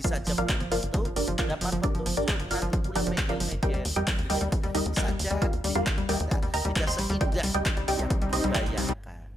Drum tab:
HH |xxoxxxoxxxoxxxox|xxoxxxoxxxoxxxox|xxoxxxoxxxoxxxox|xxoxxxoxxxoxxxox|
CP |----x-------x---|----x-------x---|----x-------x---|----x-------x---|
BD |o---o---o---o---|o---o---o---o---|o---o---o---o---|o---o---o---o---|

HH |xxoxxxoxxxoxxxox|
CP |----x-------x---|
BD |o---o---o---o---|